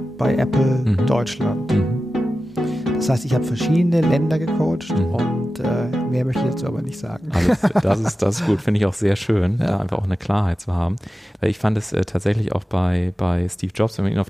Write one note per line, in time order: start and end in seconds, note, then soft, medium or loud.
0.24 0.45 D#3 medium
0.24 0.46 G#3 medium
0.24 0.46 B3 medium
0.24 0.46 G#4 medium
0.53 0.74 D#3 medium
0.53 0.74 G#3 medium
0.53 0.75 B3 medium
0.53 0.75 G#4 loud
0.98 1.18 D#3 medium
0.98 1.18 G#3 medium
0.98 1.18 B3 medium
0.98 1.18 G#4 medium
1.40 1.62 D#3 medium
1.40 1.62 G#3 medium
1.40 1.62 B3 medium
1.40 1.62 G#4 medium
1.70 2.11 D#3 loud
1.70 2.11 A3 medium
1.70 2.11 B3 medium
1.70 2.11 F#4 loud
2.14 2.34 D#3 medium
2.14 2.34 A3 medium
2.14 2.35 B3 medium
2.14 2.35 F#4 medium
2.57 2.78 D#3 medium
2.57 2.79 A3 medium
2.57 2.79 B3 medium
2.57 2.79 F#4 medium
2.86 3.07 D#3 medium
2.86 3.08 A3 medium
2.86 3.08 B3 medium
2.86 3.08 F#4 loud
3.31 3.51 D#3 medium
3.31 3.51 A3 medium
3.31 3.51 B3 medium
3.31 3.51 F#4 medium
3.60 3.80 D#3 medium
3.60 3.80 A3 medium
3.60 3.80 B3 medium
3.60 3.80 F#4 medium
4.02 4.44 E3 loud
4.02 4.44 G#3 medium
4.02 4.44 B3 medium
4.02 4.44 G#4 loud
4.47 4.67 E3 medium
4.47 4.67 G#3 medium
4.47 4.67 B3 medium
4.47 4.68 G#4 medium
4.90 5.11 E3 medium
4.90 5.11 G#3 medium
4.90 5.11 B3 medium
4.90 5.11 G#4 medium
5.19 5.40 E3 medium
5.19 5.40 G#3 medium
5.19 5.41 B3 medium
5.19 5.41 G#4 loud
5.64 5.84 E3 medium
5.64 5.84 G#3 medium
5.64 5.84 B3 medium
5.64 5.84 G#4 medium
5.93 6.13 E3 medium
5.93 6.13 G#3 medium
5.93 6.13 B3 medium
5.93 6.13 G#4 medium
6.35 10.14 E3 medium
6.35 10.14 G#3 medium
6.35 10.15 C#4 medium
6.35 10.15 G#4 medium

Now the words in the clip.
bei Apple mhm. Deutschland. Mhm. Das heißt, ich habe verschiedene Länder gecoacht mhm. und äh, mehr möchte ich dazu aber nicht sagen. Alles, das ist das ist gut, finde ich auch sehr schön, ja. da einfach auch eine Klarheit zu haben. Weil ich fand es äh, tatsächlich auch bei, bei Steve Jobs, wenn man ihn auf